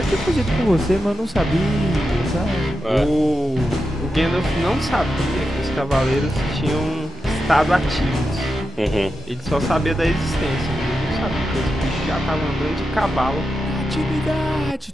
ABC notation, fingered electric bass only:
X:1
M:4/4
L:1/16
Q:"Swing" 1/4=82
K:Cm
V:1 name="Fingered electric bass" clef=bass
C,,, C,,, E,,, C,,,2 z2 D,,,3 C,,, E,,, C,,, C,, z2 | z3 C,,, C,,,2 F,,,2 E,,,2 C,,,4- C,,, z | C,,, C,,, E,,, C,,,2 z2 D,,,3 C,,, E,,, C,,, C,, z2 | z3 C,,, C,,,2 E,,,2 C,,, E,,, C,,,2 D,,, C,,,3 |
C,,,16 |]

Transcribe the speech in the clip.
eu tinha fugido com você, mas eu não sabia. Essa... é. O, o Gandalf não sabia que os cavaleiros tinham estado ativos. Uhum. Ele só sabia da existência, mas ele não sabia que os bichos já estavam andando de cavalo. Natividade!